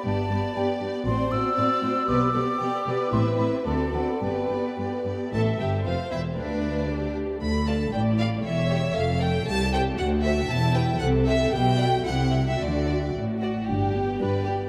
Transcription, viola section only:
\new Staff \with { instrumentName = "Viola section" } { \time 2/4 \key g \major \tempo 4 = 116 <b g'>8 <b g'>8 <b g'>8 <b g'>8 | <c' fis'>8 <c' fis'>8 <c' fis'>8 <c' fis'>8 | <b g'>8 <b g'>8 <b g'>8 <b g'>8 | <c' e'>8 <c' e'>8 <c' fis'>8 <c' fis'>8 |
<b g'>8 <b g'>8 <b g'>8 <b g'>8 | \key c \major e''4 c''4 | b'4 g'4 | a'4 d''4 |
cis''4 a'4 | \key g \major g'4 fis'4 | e'4 a'4 | g'8 fis'8 e'4 |
fis'4. r8 | <g d'>8 <b g'>8 <g d'>8 <b g'>8 | }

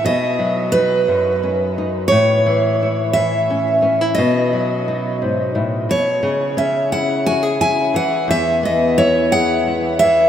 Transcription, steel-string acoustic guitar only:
\new Staff \with { instrumentName = "Steel-string acoustic guitar" } { \time 6/8 \key b \mixolydian \tempo 4. = 58 dis''4 b'2 | cis''4. e''4. | dis''2~ dis''8 cis''8~ | cis''8 e''8 fis''8 gis''8 gis''8 fis''8 |
e''8 dis''8 cis''8 fis''4 e''8 | }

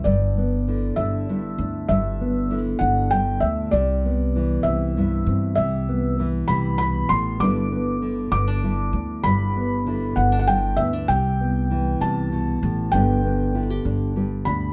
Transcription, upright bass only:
\new Staff \with { instrumentName = "Upright bass" } { \clef bass \time 6/8 \key g \major \tempo 4. = 65 g,,4. g,,4 d,8 | g,,4. g,,4 d,8 | c,4. c,4 g,8 | c,4. c,4 a,,8 |
g,,4. g,,4 d,8 | g,,4. g,,4 d,8 | c,4. c,4 a,,8 | g,,4. g,,4 d,8 | }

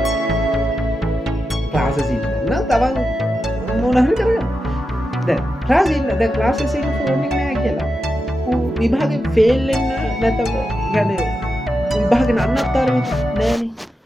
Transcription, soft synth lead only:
\new Staff \with { instrumentName = "Soft synth lead" } { \time 4/4 \key a \major \tempo 4 = 124 e''2. r4 | cis''4. d''8 e''4 cis''8 cis''8 | b'4 r2. | cis''4. d''8 e''4 fis''8 d''8 |
e''4 r2. | fis''4. gis''8 a''4 fis''8 fis''8 | d''4. e''8 fis''4 d''8 d''8 | }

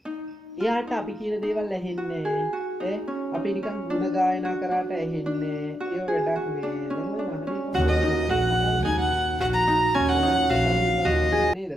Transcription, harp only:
\new Staff \with { instrumentName = "Harp" } { \time 7/4 \key ees \minor \tempo 4 = 109 ees'4 f'8 ees'4 ees'4 ges'8 aes'8 ges'8 ees'8 des'8 ees'8 des'8 | d'4 fis'8 d'4 d'4 fis'8 gis'8 fis'8 d'8 cis'8 d'8 cis'8 | ges'8 ees'8 ges'4 ees'4 ges'8 ees'8 des'8 ees'8 ges'4 ges'8 aes'8 | }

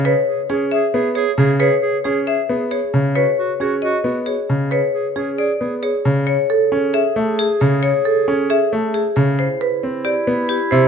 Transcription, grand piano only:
\new Staff \with { instrumentName = "Grand piano" } { \time 7/8 \key e \major \tempo 4 = 135 r4 cis'8 r8 b8 r8 cis8 | r4 cis'8 r8 b8 r8 cis8 | r4 cis'8 r8 b8 r8 cis8 | r4 cis'8 r8 b8 r8 cis8 |
\key a \major r4 cis'8 r8 a8 r8 cis8 | r4 cis'8 r8 a8 r8 cis8 | r4 c'8 r8 b8 r8 c8 | }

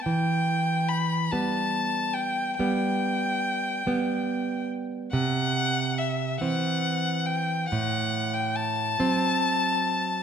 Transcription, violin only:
\new Staff \with { instrumentName = "Violin" } { \time 12/8 \key e \minor \tempo 4. = 47 g''4 b''8 a''4 g''8 g''2~ g''8 r8 | fis''4 e''8 fis''4 g''8 fis''8. g''16 a''2 | }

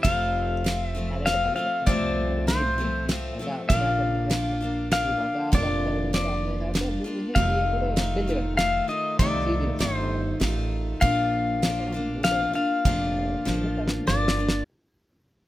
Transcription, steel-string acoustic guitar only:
\new Staff \with { instrumentName = "Steel-string acoustic guitar" } { \time 3/4 \key f \major \tempo 4 = 98 <f, c f a c' f'>4 <f a c' f'>8 <f a c' f'>8 <f a c' f'>8 <f a c' f'>8 | <f, c f a c' f'>4 <f a c' f'>8 <f a c' f'>8 <f a c' f'>8 <f a c' f'>8 | <bes, f bes d' f'>4 <f bes d' f'>8 <bes d' f'>8 <f bes d' f'>4 | <bes, f bes d' f'>4 <f bes d' f'>4 <f bes d' f'>8 <bes d' f'>8 |
<f, c ees a ees' f'>4 <ees a ees' f'>8 <ees a ees' f'>8 <ees a ees' f'>8 <ees a ees' f'>8 | <f, c ees a ees' f'>4 <ees a ees' f'>4 <ees a ees' f'>4 | <bes, f bes d' f'>4 <f bes d' f'>8 <bes d' f'>8 <f bes d' f'>8 <bes d' f'>8 | <bes, f bes d' f'>4 <f bes d' f'>4 <f bes d' f'>8 <bes d' f'>8 | }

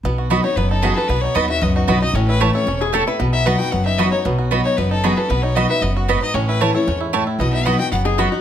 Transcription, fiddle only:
\new Staff \with { instrumentName = "Fiddle" } { \time 4/4 \key b \mixolydian \tempo 4 = 228 r4. cis''8 b'8 a'8 gis'8 a'8 | b'8 cis''8 dis''8 e''8 dis''8 fis'8 b'8 dis''8 | cis''8 b'8 cis''8 cis''4 r4. | r8 e''8 fis''8 g''8 fis''8 e''8 dis''8 cis''8 |
r4. cis''8 b'8 a'8 gis'8 a'8 | b'8 cis''8 dis''8 e''8 dis''8 fis'8 b'8 dis''8 | cis''8 b'8 cis''8 cis''4 r4. | dis''8 e''8 fis''8 g''8 fis''8 r4. | }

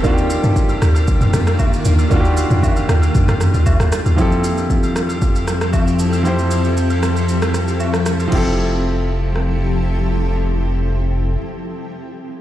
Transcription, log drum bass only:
\new Staff \with { instrumentName = "Log drum bass" } { \clef bass \time 4/4 \key f \major \tempo 4 = 116 ees,8. g,8. ees,4 f,4 ees,8 | ees,8. f,8. ees,8 f,8. ees,16 d,16 ees,16 r16 ees,16 | r1 | r1 |
r1 | r1 | }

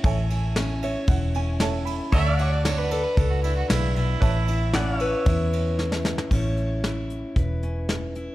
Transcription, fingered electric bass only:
\new Staff \with { instrumentName = "Fingered electric bass" } { \clef bass \time 4/4 \key a \major \tempo 4 = 115 a,,2 e,,2 | d,2 cis,4 b,,4 | a,,2 e,2 | a,,2 e,,2 | }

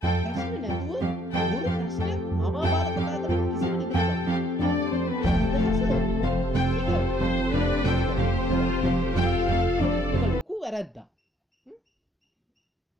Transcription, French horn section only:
\new Staff \with { instrumentName = "French horn section" } { \time 4/4 \key f \lydian \tempo 4 = 92 r1 | r2. d'8 c'16 b16 | a4. c'8 c'4. d'8 | c'2 f'4 d'8 c'16 b16 | }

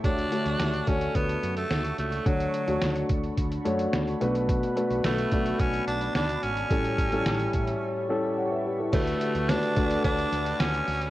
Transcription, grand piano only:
<<
  \new Staff \with { instrumentName = "Grand piano" } { \time 4/4 \key d \major \tempo 4 = 108 << { r1 | r1 | r1 | r2. <cis'' fis''>16 <b' e''>16 <g' cis''>16 <e' a'>16~ |
<e' a'>16 r2. r8. | } \\ { <a d' fis' cis''>16 r16 <a d' fis' cis''>8. r16 <a d' fis' cis''>4. r4 | <a d' fis' cis''>8 r16 <a d' fis' cis''>4~ <a d' fis' cis''>16 r8 <a d' fis' cis''>4 <a d' fis' b'>8~ | <a d' fis' b'>16 r16 <a d' fis' b'>8. r16 <a d' fis' d''>4. r4 | <g cis' e' a'>8 r16 <g cis' e' a'>4~ <g cis' e' a'>16 r8 <g cis' e' a'>4 r8 |
<a d' fis' b'>8. r16 <a d' fis' b'>16 r16 <a d' fis' b'>4. r4 | } >> }
  \new Staff \with { instrumentName = "Grand piano" } { \clef bass \time 4/4 \key d \major d4. r2 r8 | d4. r2 b,8~ | b,4 r2. | a,4. r2 r8 |
d4. r2 r8 | }
>>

